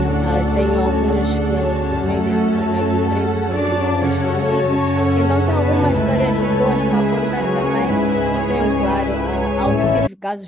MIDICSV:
0, 0, Header, 1, 8, 480
1, 0, Start_track
1, 0, Tempo, 988468
1, 1010, Time_signature, 4, 2, 24, 8
1, 1486, Tempo, 967742
1, 4967, End_track
2, 0, Start_track
2, 0, Title_t, "Violin section"
2, 0, Program_c, 0, 48
2, 38, Note_on_c, 0, 74, 41
2, 39, Note_on_c, 0, 78, 40
2, 269, Note_off_c, 0, 74, 0
2, 269, Note_off_c, 0, 78, 0
2, 286, Note_on_c, 0, 81, 34
2, 288, Note_on_c, 0, 73, 35
2, 530, Note_off_c, 0, 81, 0
2, 531, Note_off_c, 0, 73, 0
2, 532, Note_on_c, 0, 78, 35
2, 533, Note_on_c, 0, 74, 35
2, 763, Note_on_c, 0, 81, 36
2, 766, Note_on_c, 0, 73, 35
2, 772, Note_off_c, 0, 74, 0
2, 772, Note_off_c, 0, 78, 0
2, 1003, Note_on_c, 0, 69, 37
2, 1004, Note_on_c, 0, 78, 36
2, 1006, Note_off_c, 0, 81, 0
2, 1007, Note_off_c, 0, 73, 0
2, 1228, Note_off_c, 0, 69, 0
2, 1228, Note_off_c, 0, 78, 0
2, 1237, Note_on_c, 0, 73, 33
2, 1239, Note_on_c, 0, 81, 32
2, 1480, Note_off_c, 0, 73, 0
2, 1480, Note_off_c, 0, 81, 0
2, 1482, Note_on_c, 0, 69, 37
2, 1482, Note_on_c, 0, 78, 38
2, 1721, Note_on_c, 0, 81, 35
2, 1722, Note_on_c, 0, 73, 37
2, 1724, Note_off_c, 0, 69, 0
2, 1724, Note_off_c, 0, 78, 0
2, 1962, Note_off_c, 0, 73, 0
2, 1962, Note_off_c, 0, 81, 0
2, 1962, Note_on_c, 0, 78, 41
2, 1964, Note_on_c, 0, 69, 43
2, 2187, Note_off_c, 0, 78, 0
2, 2188, Note_off_c, 0, 69, 0
2, 2205, Note_on_c, 0, 73, 36
2, 2207, Note_on_c, 0, 81, 38
2, 2447, Note_off_c, 0, 73, 0
2, 2447, Note_on_c, 0, 69, 38
2, 2447, Note_on_c, 0, 78, 41
2, 2448, Note_off_c, 0, 81, 0
2, 2687, Note_off_c, 0, 69, 0
2, 2687, Note_off_c, 0, 78, 0
2, 2687, Note_on_c, 0, 81, 39
2, 2688, Note_on_c, 0, 73, 38
2, 2920, Note_on_c, 0, 71, 42
2, 2922, Note_on_c, 0, 76, 42
2, 2924, Note_off_c, 0, 73, 0
2, 2924, Note_off_c, 0, 81, 0
2, 3142, Note_off_c, 0, 71, 0
2, 3143, Note_off_c, 0, 76, 0
2, 3159, Note_on_c, 0, 73, 37
2, 3160, Note_on_c, 0, 80, 37
2, 3392, Note_on_c, 0, 76, 42
2, 3395, Note_on_c, 0, 71, 40
2, 3400, Note_off_c, 0, 73, 0
2, 3400, Note_off_c, 0, 80, 0
2, 3638, Note_off_c, 0, 76, 0
2, 3639, Note_on_c, 0, 73, 42
2, 3640, Note_off_c, 0, 71, 0
2, 3640, Note_on_c, 0, 80, 42
2, 3874, Note_on_c, 0, 71, 47
2, 3874, Note_on_c, 0, 76, 47
2, 3882, Note_off_c, 0, 73, 0
2, 3883, Note_off_c, 0, 80, 0
2, 4102, Note_off_c, 0, 71, 0
2, 4102, Note_off_c, 0, 76, 0
2, 4116, Note_on_c, 0, 80, 40
2, 4120, Note_on_c, 0, 73, 43
2, 4353, Note_on_c, 0, 71, 45
2, 4353, Note_on_c, 0, 76, 45
2, 4359, Note_off_c, 0, 80, 0
2, 4360, Note_off_c, 0, 73, 0
2, 4590, Note_on_c, 0, 73, 45
2, 4594, Note_on_c, 0, 80, 41
2, 4597, Note_off_c, 0, 71, 0
2, 4597, Note_off_c, 0, 76, 0
2, 4828, Note_off_c, 0, 73, 0
2, 4833, Note_on_c, 0, 76, 51
2, 4834, Note_on_c, 0, 73, 52
2, 4840, Note_off_c, 0, 80, 0
2, 4967, Note_off_c, 0, 73, 0
2, 4967, Note_off_c, 0, 76, 0
2, 4967, End_track
3, 0, Start_track
3, 0, Title_t, "Violin section"
3, 0, Program_c, 1, 48
3, 39, Note_on_c, 1, 69, 51
3, 768, Note_off_c, 1, 69, 0
3, 1008, Note_on_c, 1, 69, 61
3, 1705, Note_off_c, 1, 69, 0
3, 1724, Note_on_c, 1, 74, 55
3, 1964, Note_off_c, 1, 74, 0
3, 1967, Note_on_c, 1, 73, 50
3, 2686, Note_on_c, 1, 71, 51
3, 2688, Note_off_c, 1, 73, 0
3, 2918, Note_off_c, 1, 71, 0
3, 2920, Note_on_c, 1, 69, 58
3, 3396, Note_on_c, 1, 68, 57
3, 3399, Note_off_c, 1, 69, 0
3, 3639, Note_on_c, 1, 66, 54
3, 3640, Note_off_c, 1, 68, 0
3, 3877, Note_on_c, 1, 68, 58
3, 3883, Note_off_c, 1, 66, 0
3, 4599, Note_off_c, 1, 68, 0
3, 4840, Note_on_c, 1, 73, 75
3, 4967, Note_off_c, 1, 73, 0
3, 4967, End_track
4, 0, Start_track
4, 0, Title_t, "Grand piano"
4, 0, Program_c, 2, 0
4, 0, Control_c, 2, 64, 127
4, 0, Note_on_c, 2, 38, 38
4, 0, Note_on_c, 2, 61, 29
4, 0, Note_on_c, 2, 66, 30
4, 0, Note_on_c, 2, 68, 24
4, 0, Note_on_c, 2, 69, 32
4, 43, Note_on_c, 2, 45, 30
4, 118, Note_off_c, 2, 61, 0
4, 163, Note_off_c, 2, 66, 0
4, 163, Note_on_c, 2, 66, 31
4, 239, Note_off_c, 2, 45, 0
4, 287, Note_off_c, 2, 69, 0
4, 287, Note_on_c, 2, 69, 31
4, 361, Note_off_c, 2, 66, 0
4, 408, Note_on_c, 2, 61, 31
4, 483, Note_off_c, 2, 69, 0
4, 532, Note_on_c, 2, 69, 35
4, 603, Note_off_c, 2, 61, 0
4, 652, Note_off_c, 2, 68, 0
4, 652, Note_on_c, 2, 68, 28
4, 724, Note_off_c, 2, 69, 0
4, 770, Note_on_c, 2, 69, 31
4, 772, Note_off_c, 2, 68, 0
4, 885, Note_on_c, 2, 61, 30
4, 961, Note_off_c, 2, 69, 0
4, 1007, Note_off_c, 2, 61, 0
4, 1008, Note_on_c, 2, 42, 40
4, 1018, Control_c, 2, 64, 0
4, 1021, Note_off_c, 2, 38, 0
4, 1100, Control_c, 2, 64, 127
4, 1125, Note_on_c, 2, 66, 32
4, 1247, Note_on_c, 2, 69, 33
4, 1317, Note_off_c, 2, 66, 0
4, 1366, Note_on_c, 2, 61, 30
4, 1437, Note_off_c, 2, 69, 0
4, 1482, Note_on_c, 2, 69, 34
4, 1557, Note_off_c, 2, 61, 0
4, 1602, Note_on_c, 2, 68, 25
4, 1676, Note_off_c, 2, 69, 0
4, 1721, Note_on_c, 2, 69, 34
4, 1724, Note_off_c, 2, 68, 0
4, 1842, Note_on_c, 2, 61, 33
4, 1914, Note_off_c, 2, 69, 0
4, 1944, Note_off_c, 2, 42, 0
4, 1958, Note_on_c, 2, 49, 33
4, 2035, Note_off_c, 2, 61, 0
4, 2071, Note_on_c, 2, 66, 32
4, 2153, Note_off_c, 2, 49, 0
4, 2194, Note_on_c, 2, 69, 33
4, 2271, Note_off_c, 2, 66, 0
4, 2312, Note_on_c, 2, 61, 32
4, 2393, Note_off_c, 2, 69, 0
4, 2437, Note_on_c, 2, 69, 38
4, 2513, Note_off_c, 2, 61, 0
4, 2564, Note_on_c, 2, 68, 30
4, 2634, Note_off_c, 2, 69, 0
4, 2681, Note_on_c, 2, 69, 33
4, 2685, Note_off_c, 2, 68, 0
4, 2797, Note_on_c, 2, 61, 32
4, 2873, Note_off_c, 2, 69, 0
4, 2915, Note_on_c, 2, 37, 47
4, 2919, Note_off_c, 2, 61, 0
4, 2931, Control_c, 2, 64, 0
4, 2997, Control_c, 2, 64, 127
4, 3034, Note_on_c, 2, 64, 34
4, 3155, Note_on_c, 2, 71, 38
4, 3229, Note_off_c, 2, 64, 0
4, 3276, Note_on_c, 2, 61, 35
4, 3350, Note_off_c, 2, 71, 0
4, 3396, Note_on_c, 2, 71, 39
4, 3471, Note_off_c, 2, 61, 0
4, 3516, Note_on_c, 2, 69, 29
4, 3592, Note_off_c, 2, 71, 0
4, 3637, Note_on_c, 2, 71, 38
4, 3640, Note_off_c, 2, 69, 0
4, 3755, Note_on_c, 2, 61, 39
4, 3833, Note_off_c, 2, 71, 0
4, 3860, Note_off_c, 2, 37, 0
4, 3884, Note_on_c, 2, 44, 37
4, 3952, Note_off_c, 2, 61, 0
4, 4003, Note_on_c, 2, 64, 36
4, 4076, Note_off_c, 2, 44, 0
4, 4121, Note_on_c, 2, 71, 36
4, 4195, Note_off_c, 2, 64, 0
4, 4238, Note_on_c, 2, 61, 38
4, 4314, Note_off_c, 2, 71, 0
4, 4359, Note_on_c, 2, 71, 44
4, 4431, Note_off_c, 2, 61, 0
4, 4482, Note_on_c, 2, 69, 34
4, 4552, Note_off_c, 2, 71, 0
4, 4601, Note_on_c, 2, 71, 37
4, 4602, Note_off_c, 2, 69, 0
4, 4725, Note_on_c, 2, 61, 37
4, 4795, Note_off_c, 2, 71, 0
4, 4846, Note_off_c, 2, 61, 0
4, 4846, Note_on_c, 2, 33, 52
4, 4852, Control_c, 2, 64, 0
4, 4932, Control_c, 2, 64, 127
4, 4967, Note_off_c, 2, 33, 0
4, 4967, End_track
5, 0, Start_track
5, 0, Title_t, "Viola section"
5, 0, Program_c, 3, 48
5, 42, Note_on_c, 3, 69, 37
5, 45, Note_on_c, 3, 62, 38
5, 271, Note_off_c, 3, 69, 0
5, 272, Note_off_c, 3, 62, 0
5, 286, Note_on_c, 3, 62, 33
5, 286, Note_on_c, 3, 66, 32
5, 521, Note_off_c, 3, 62, 0
5, 527, Note_on_c, 3, 62, 36
5, 527, Note_on_c, 3, 69, 35
5, 530, Note_off_c, 3, 66, 0
5, 761, Note_off_c, 3, 62, 0
5, 767, Note_on_c, 3, 62, 35
5, 767, Note_on_c, 3, 66, 34
5, 769, Note_off_c, 3, 69, 0
5, 1007, Note_on_c, 3, 61, 39
5, 1008, Note_off_c, 3, 62, 0
5, 1008, Note_off_c, 3, 66, 0
5, 1008, Note_on_c, 3, 69, 40
5, 1230, Note_off_c, 3, 61, 0
5, 1230, Note_off_c, 3, 69, 0
5, 1244, Note_on_c, 3, 66, 32
5, 1246, Note_off_c, 3, 66, 0
5, 1246, Note_on_c, 3, 66, 35
5, 1481, Note_on_c, 3, 69, 40
5, 1483, Note_on_c, 3, 61, 35
5, 1484, Note_off_c, 3, 66, 0
5, 1723, Note_off_c, 3, 69, 0
5, 1724, Note_off_c, 3, 61, 0
5, 1724, Note_on_c, 3, 66, 35
5, 1725, Note_off_c, 3, 66, 0
5, 1725, Note_on_c, 3, 66, 39
5, 1960, Note_on_c, 3, 61, 41
5, 1961, Note_on_c, 3, 69, 39
5, 1964, Note_off_c, 3, 66, 0
5, 2186, Note_off_c, 3, 61, 0
5, 2186, Note_off_c, 3, 69, 0
5, 2200, Note_on_c, 3, 66, 36
5, 2201, Note_off_c, 3, 66, 0
5, 2201, Note_on_c, 3, 66, 37
5, 2439, Note_on_c, 3, 69, 36
5, 2440, Note_on_c, 3, 61, 38
5, 2445, Note_off_c, 3, 66, 0
5, 2682, Note_off_c, 3, 69, 0
5, 2682, Note_on_c, 3, 66, 38
5, 2683, Note_off_c, 3, 61, 0
5, 2683, Note_off_c, 3, 66, 0
5, 2683, Note_on_c, 3, 66, 37
5, 2919, Note_on_c, 3, 64, 42
5, 2919, Note_on_c, 3, 71, 46
5, 2921, Note_off_c, 3, 66, 0
5, 3141, Note_off_c, 3, 64, 0
5, 3142, Note_off_c, 3, 71, 0
5, 3154, Note_on_c, 3, 73, 40
5, 3155, Note_on_c, 3, 71, 38
5, 3385, Note_off_c, 3, 71, 0
5, 3391, Note_on_c, 3, 64, 42
5, 3391, Note_on_c, 3, 71, 42
5, 3397, Note_off_c, 3, 73, 0
5, 3637, Note_on_c, 3, 68, 43
5, 3637, Note_on_c, 3, 73, 41
5, 3638, Note_off_c, 3, 64, 0
5, 3638, Note_off_c, 3, 71, 0
5, 3878, Note_on_c, 3, 64, 43
5, 3878, Note_on_c, 3, 71, 45
5, 3882, Note_off_c, 3, 68, 0
5, 3882, Note_off_c, 3, 73, 0
5, 4104, Note_off_c, 3, 64, 0
5, 4104, Note_off_c, 3, 71, 0
5, 4119, Note_on_c, 3, 68, 42
5, 4119, Note_on_c, 3, 73, 40
5, 4356, Note_on_c, 3, 64, 44
5, 4357, Note_on_c, 3, 71, 43
5, 4360, Note_off_c, 3, 68, 0
5, 4360, Note_off_c, 3, 73, 0
5, 4596, Note_on_c, 3, 73, 42
5, 4597, Note_on_c, 3, 68, 42
5, 4599, Note_off_c, 3, 64, 0
5, 4599, Note_off_c, 3, 71, 0
5, 4840, Note_on_c, 3, 69, 54
5, 4842, Note_off_c, 3, 68, 0
5, 4842, Note_off_c, 3, 73, 0
5, 4967, Note_off_c, 3, 69, 0
5, 4967, End_track
6, 0, Start_track
6, 0, Title_t, "Harp"
6, 0, Program_c, 4, 46
6, 0, Note_on_c, 4, 66, 28
6, 921, Note_on_c, 4, 42, 35
6, 925, Note_off_c, 4, 66, 0
6, 964, Note_on_c, 4, 66, 31
6, 987, Note_on_c, 4, 69, 29
6, 2832, Note_on_c, 4, 49, 40
6, 2843, Note_off_c, 4, 42, 0
6, 2855, Note_on_c, 4, 61, 30
6, 2878, Note_on_c, 4, 64, 34
6, 2887, Note_off_c, 4, 66, 0
6, 2900, Note_on_c, 4, 71, 31
6, 2910, Note_off_c, 4, 69, 0
6, 4753, Note_on_c, 4, 45, 43
6, 4767, Note_off_c, 4, 49, 0
6, 4775, Note_on_c, 4, 57, 38
6, 4789, Note_off_c, 4, 61, 0
6, 4791, Note_off_c, 4, 64, 0
6, 4797, Note_on_c, 4, 64, 36
6, 4820, Note_on_c, 4, 69, 37
6, 4835, Note_off_c, 4, 71, 0
6, 4967, Note_off_c, 4, 45, 0
6, 4967, Note_off_c, 4, 57, 0
6, 4967, Note_off_c, 4, 64, 0
6, 4967, Note_off_c, 4, 69, 0
6, 4967, End_track
7, 0, Start_track
7, 0, Title_t, "Cello section"
7, 0, Program_c, 5, 48
7, 44, Note_on_c, 5, 57, 46
7, 756, Note_off_c, 5, 57, 0
7, 1004, Note_on_c, 5, 57, 55
7, 1703, Note_off_c, 5, 57, 0
7, 1720, Note_on_c, 5, 62, 59
7, 1958, Note_on_c, 5, 61, 53
7, 1962, Note_off_c, 5, 62, 0
7, 2684, Note_off_c, 5, 61, 0
7, 2685, Note_on_c, 5, 59, 62
7, 2921, Note_on_c, 5, 57, 57
7, 2922, Note_off_c, 5, 59, 0
7, 3390, Note_off_c, 5, 57, 0
7, 3396, Note_on_c, 5, 56, 55
7, 3639, Note_on_c, 5, 54, 57
7, 3640, Note_off_c, 5, 56, 0
7, 3878, Note_off_c, 5, 54, 0
7, 3878, Note_on_c, 5, 56, 58
7, 4599, Note_off_c, 5, 56, 0
7, 4842, Note_on_c, 5, 61, 77
7, 4967, Note_off_c, 5, 61, 0
7, 4967, End_track
8, 0, Start_track
8, 0, Title_t, "Double bass section"
8, 0, Program_c, 6, 48
8, 0, Note_on_c, 6, 38, 42
8, 989, Note_off_c, 6, 38, 0
8, 1008, Note_on_c, 6, 42, 46
8, 2902, Note_off_c, 6, 42, 0
8, 2924, Note_on_c, 6, 37, 47
8, 4825, Note_off_c, 6, 37, 0
8, 4844, Note_on_c, 6, 33, 55
8, 4967, Note_off_c, 6, 33, 0
8, 4967, End_track
0, 0, End_of_file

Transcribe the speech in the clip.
uh, tenho alguns que formei desde o primeiro emprego, continuam hoje comigo. Então, tenho algumas histórias boas para contar também e tenho, claro, uh, algo, tive casos